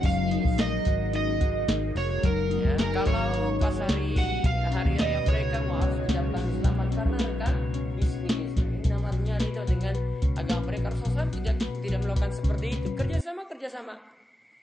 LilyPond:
<<
  \new Staff \with { instrumentName = "Electric slide guitar" } { \time 4/4 \key b \lydian \tempo 4 = 109 eis''4 dis''4 dis''4. cis''8 | ais'4 ais'8 cis''2 fis''8 | eis''4 dis''8 cis''2~ cis''8~ | cis''2. r4 |
r1 | r1 | }
  \new Staff \with { instrumentName = "Clean electric guitar" } { \time 4/4 \key b \lydian fis8 dis'8 ais'8 fis'8 dis'8 fis'8 dis'8 fis'8 | fis8 dis'8 gis'16 ais'16 fis'8 dis'8 fis'8 dis'8 fis'8 | b,8 cis'8 b'8 fis'8 cis'8 fis'8 cis'8 fis'8 | b,8 cis'8 b'8 fis'8 cis'8 fis'8 cis'8 fis'8 |
b,8 fis'8 b'8 fis'8 b'8 cis'8 b'8 fis'8 | b,8 fis'8 b'8 fis'8 b'8 cis'8 b'8 fis'8 | }
  \new Staff \with { instrumentName = "String machine" } { \clef bass \time 4/4 \key b \lydian <cis fis gis ais dis'>1~ | <cis fis gis ais dis'>1 | <cis fis gis b dis'>1~ | <cis fis gis b dis'>1 |
r1 | r1 | }
  \new Staff \with { instrumentName = "Fingered electric bass" } { \clef bass \time 4/4 \key b \lydian fis,,8. ais,,8. gis,,4. gis,,8 eis,,8 | fis,,8. fis,,8. gis,,4. cis,8 ais,,8 | b,,8. dis,8. cis,4. cis,8 ais,,8 | b,,8. b,,8. cis,4. b,,8 ais,,8 |
b,,8 b,,8. r16 b,,4 cis,8 ais,,8 ais,,8 | b,,8 b,,8. r16 b,,4 cis,4 eis,,8 | }
  \new DrumStaff \with { instrumentName = "Drums" } \drummode { \time 4/4 <hh bd>8 hh16 bd16 <hh sn>8 <hh bd>8 hh8 <hh bd>8 <hh sn>8 <hho sn>8 | <hh bd>8 hh16 bd16 <hh sn>8 <hh bd>8 hh8 <hh bd>8 <hh sn>8 <hho bd sn>8 | <hh bd>8 hh16 bd16 <hh sn>8 <hh bd>8 hh8 <hh bd>8 <hh sn>8 <hho sn>8 | <hh bd>8 hh16 bd16 <hh sn>8 <hh bd>8 hh8 <hh bd>8 <hh sn>8 <hh bd sn>8 |
<hh bd>16 hh16 hh16 hh16 <hh sn>16 hh16 <hh bd>16 hh16 hh8 <hh bd>16 hh16 <hh sn>16 hh16 hh16 hh16 | hh16 hh16 hh16 <hh bd>16 <hh sn>16 hh16 hh16 hh16 <hh bd>8 <hh bd>16 hh16 <hh sn>16 <hh tommh>16 <hh toml>16 <hh tomfh>16 | }
>>